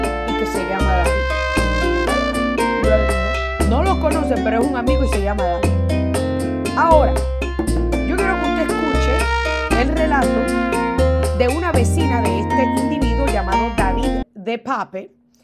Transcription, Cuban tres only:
\new Staff \with { instrumentName = "Cuban tres" } { \time 4/4 \key bes \major \tempo 4 = 118 f''8 a'4 ees''8 c''8 ees'4 f'8 | d'4 bes'8 c'4 g'4 d''8~ | d''8 fis'4 c''8 g'8 c'4 ees'8 | c'4 f'8 c'4 f'4 d''8 |
r8 f'4 ees''8 bes'8 ees'4 f'8 | c'4 bes'8 c'4 g'4 bes'8~ | bes'8 ees'4 bes'8 f'8 bes4 c'8 | }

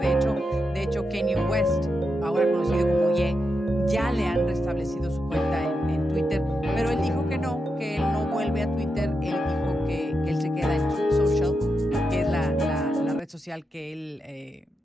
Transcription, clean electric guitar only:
\new Staff \with { instrumentName = "Clean electric guitar" } { \time 4/4 \key ees \mixolydian \tempo 4 = 91 <des aes c' f'>8 <aes f'>4. <des aes f'>4. <aes c' f'>8 | <aes f'>2 <des aes f'>2 | <ees bes des' g'>2 <ees bes des' g'>2 | <ees bes des' g'>2 <ees bes des' g'>2 |
<des bes ees' aes'>8 <bes ees' aes'>4. <des bes ees' aes'>4 <des bes ees' aes'>4 | }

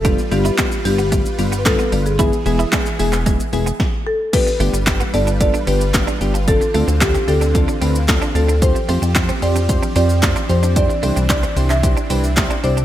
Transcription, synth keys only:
\new Staff \with { instrumentName = "Synth keys" } { \time 4/4 \key g \mixolydian \tempo 4 = 112 <g b d' f'>8 <g b d' f'>8 <g b d' f'>8 <g b d' f'>8 <g b d' f'>8 <g b d' f'>8 <g b d' f'>8 <g b d' f'>8 | <gis b e' gis'>8 <gis b e' gis'>8 <gis b e' gis'>8 <gis b e' gis'>8 <gis b e' gis'>8 <gis b e' gis'>8 r4 | <b d' f' g'>8 <b d' f' g'>8 <b d' f' g'>8 <b d' f' a'>8 <b d' f' a'>8 <b d' f' g'>8 <b d' f' g'>8 <b d' f' g'>8 | <c' d' f' a'>8 <c' d' f' a'>8 <c' d' f' a'>8 <c' d' f' g'>8 <c' d' f' a'>8 <c' d' f' b'>8 <c' d' f' a'>8 <c' d' f' a'>8 |
<c' f' g' c''>8 <c' f' g' c''>8 <c' f' g' c''>8 <c' f' g' c''>8 <c' f' g' c''>8 <c' f' g' c''>8 <c' f' g' c''>8 <c' f' g' c''>8 | <d' e' g' c''>8 <d' e' g' c''>8 <d' e' g' c''>8 <d' e' g' c''>8 <d' e' g' c''>8 <d' e' g' b'>8 <d' e' g' c''>8 <d' e' g' d''>8 | }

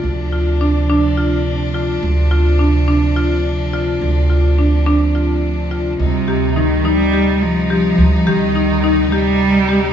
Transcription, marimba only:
\new Staff \with { instrumentName = "Marimba" } { \time 7/8 \key d \phrygian \tempo 4 = 106 r8 f'8 d'8 d'8 f'4 f'8 | r8 f'8 d'8 d'8 f'4 f'8 | r8 f'8 d'8 d'8 f'4 f'8 | r8 g'8 ees'8 ees'8 g'4 g'8 |
r8 g'8 ees'8 ees'8 g'4 g'8 | }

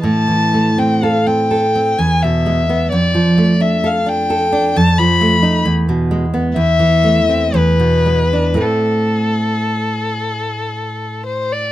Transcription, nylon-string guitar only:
\new Staff \with { instrumentName = "Nylon-string guitar" } { \time 3/4 \key a \minor \tempo 4 = 63 a,16 e16 a16 c'16 a'16 c'16 a'16 c'16 e,16 b,16 gis16 b16 | f,16 f16 a16 d'16 a'16 d'16 a'16 d'16 f,16 f16 a16 ees'16 | e,16 b,16 gis16 b16 e,16 e16 a16 c'16 e,16 b,16 gis16 d'16 | <a, a c'>2. | }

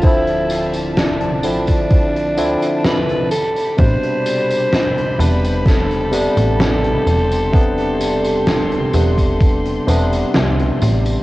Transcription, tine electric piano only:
\new Staff \with { instrumentName = "Tine electric piano" } { \clef bass \time 4/4 \key a \minor \tempo 4 = 64 <d f c' e'>4. <d f c' e'>4 <d f c' e'>4 r8 | <b, c g d'>4. <c g b d'>4 <c g b d'>4. | <c g b d'>4. <c g b d'>4 <c g b d'>4. | }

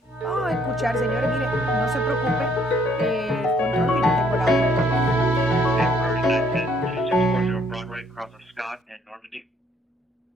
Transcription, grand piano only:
\new Staff \with { instrumentName = "Grand piano" } { \time 3/4 \key b \mixolydian \tempo 4 = 102 r8 b'16 fis''16 dis''16 a'16 b'16 cis''16 dis''16 r16 a'16 dis''16 | r8 b'16 fis''16 dis''16 a'16 b'16 cis''16 dis''16 r16 a'16 dis''16 | cis''16 fis''16 cis''16 fis''16 e''16 a'16 cis''16 dis''16 e''16 fis''16 a'16 e''16 | cis''16 fis''16 cis''16 fis''16 e''16 a'16 cis''16 dis''16 e''16 fis''16 a'16 e''16 |
cis''8 r2 r8 | }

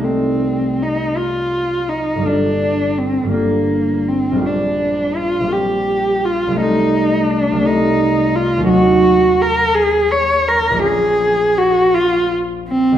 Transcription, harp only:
\new Staff \with { instrumentName = "Harp" } { \time 6/8 \key c \dorian \tempo 4. = 56 <c, a ees' g'>2. | <g,, g bes d' f'>4. <g,, g bes d' f'>4. | <bes,, g bes c' f'>4. <bes,, g bes c' f'>4. | <c, g a c' ees'>4. <c, g a c' ees'>4. |
\key ees \minor <ees, ges bes des' ees'>2. | <bes,, f bes des' f'>2. | }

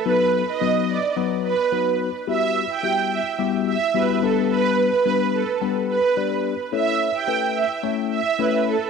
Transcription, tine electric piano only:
\new Staff \with { instrumentName = "Tine electric piano" } { \time 4/4 \key e \dorian \tempo 4 = 108 <fis b dis' fis' b'>8 r8 <fis b dis' fis' b'>8 r8 <fis b dis' fis' b'>8 r8 <fis b dis' fis' b'>8 r8 | <g b e' fis' g'>8 r8 <g b e' fis' g'>8 r8 <g b e' fis' g'>8 r8 <g b e' fis' g'>8 <g b d' g' b'>8~ | <g b d' g' b'>8 r8 <g b d' g' b'>8 r8 <g b d' g' b'>8 r8 <g b d' g' d''>8 r8 | <a cis' e' a' cis''>8 r8 <a cis' e' a' b'>8 r8 <a cis' e' a' cis''>8 r8 <a cis' e' a' cis''>8 r8 | }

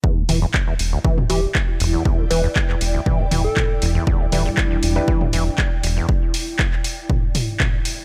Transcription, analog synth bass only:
\new Staff \with { instrumentName = "Analog synth bass" } { \clef bass \time 4/4 \key e \minor \tempo 4 = 119 r8 e,,8 r8 e,,8 r8 e,,8 r8 e,,8 | r8 e,,8 r8 e,,8 r8 e,,8 r8 e,,8 | r8 e,,8 r8 e,,8 r8 e,,8 r8 e,,8 | r1 | }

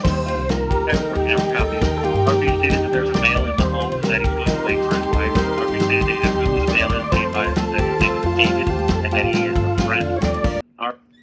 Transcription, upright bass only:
\new Staff \with { instrumentName = "Upright bass" } { \clef bass \time 4/4 \key ees \lydian \tempo 4 = 136 ees,8. c,8. d,4 ees,4 d,8 | ees,8. g,8. f,4 ees,8 c,8 d,8 | ees,8. c,8. d,4 ees,4 d,8 | ees,8. g,8. f,8 r16 ees,16 c,16 d,8 ees,16 ees,8 |
f,8. d,8. ees,4 f,4 ees,8 | f,8. a,8. g,4 f,8 ees,8 f,8 | }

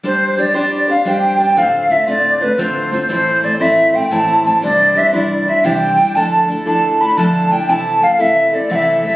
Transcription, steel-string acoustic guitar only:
\new Staff \with { instrumentName = "Steel-string acoustic guitar" } { \time 9/8 \key a \minor \tempo 4. = 118 <g d' g' c''>4 <g d' g' c''>8 <g d' g' c''>4 <d' g' c''>8 <g d' g' c''>4 <g d' g' c''>8 | <a, d a c' f' c''>4 <a c' f' c''>8 <a, d a c' f' c''>4 <a c' f' c''>8 <a, d a c' f' c''>4 <a c' f' c''>8 | <a, e a c' e' c''>4 <a c' e' c''>8 <a, e a c' e' c''>4 <a c' e' c''>8 <a, e a c' e' c''>4 <a c' e' c''>8 | <c e g d' e' c''>4 <g d' e' c''>8 <c e g d' e' c''>4 <g d' e' c''>8 <c e g d' e' c''>4 <g d' e' c''>8 |
<d f a d' e' a'>4 <a d' e' a'>8 <d f a d' e' a'>4 <a d' e' a'>8 <d f a d' e' a'>4 <a d' e' a'>8 | <c e a c' e' a'>4 <a c' e' a'>8 <c e a c' e' a'>4 <a c' e' a'>8 <c e a c' e' a'>4 <a c' e' a'>8 | }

